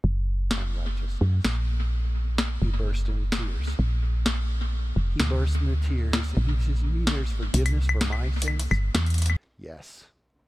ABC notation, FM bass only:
X:1
M:4/4
L:1/8
Q:1/4=128
K:A#phr
V:1 name="FM bass" clef=bass
F,,,4- F,,, F,, A,,,2- | A,,,3 F,,,4 C,, | A,,,4- A,,, E,,, =D,,2- | =D,,3 A,,,4 G,,, |
=C,,4- C,, =G,,, =E,,2 |]